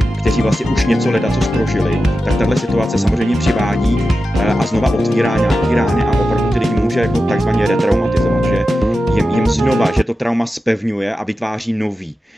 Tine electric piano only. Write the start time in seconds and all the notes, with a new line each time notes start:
0.25 D3 G3 C4 F4
0.41 D6
0.54 C6
0.63 D3 G3 C4 G#4 A#5
0.77 D3 G3 C4 F4 G#5
0.94 F#5
1.06 G5
1.20 A#4
1.31 D5
1.41 D3 G3 C4 G4
1.45 F5
1.56 G5
1.66 D3 G3 C4 F4 F5
1.82 D5
1.95 B4
2.08 C5
2.23 B4
2.29 D3 G3 C4 F4
2.35 A#4
2.49 G#4
2.62 A#4
2.68 D3 G3 C4 F4
3.08 C4 F4
3.46 D3 G3 C4 F4
3.72 D3 G3 C4 F4
4.01 C6
4.12 A#5
4.25 G5
4.35 D3 G3 C4 F4 D5
4.51 F5
4.63 D#5
4.73 D3 G3 C4 G#4
4.84 D3 G3 C4 F4
5.37 A#4
5.50 D3 G3 C4 F4
5.63 D#5
5.75 D3 G3 C4 F4
5.87 G5
6.13 C3 F3 A#3 D4
6.65 C3 F3 A#3 D4
6.79 A#3 D4
6.91 C3 F3 A#3 C4
7.29 C3 F3 A#3 C4
7.41 A#3 C4
7.66 C3 F3 A#3 D4
8.07 A#3 D4
8.18 C3 F3 A#3 D4
8.69 C3 F3 A#3 C4
8.83 A#3 D4
8.93 C3 F3 A#3 F4
9.32 C3 F3 A#3 D4
9.71 C3 F3 A#3 D4
9.97 C3 F3 A#3 D#4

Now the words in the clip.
kteří vlastně už něco leda, co sprožili, tak tahle situace samozřejmě přivádí eh, a znova otvírá nějaký rány a opravdu ty lidi může jako takzvaně retraumatizovat, že jim, jim znova, že to trauma spevňuje a vytváří nový.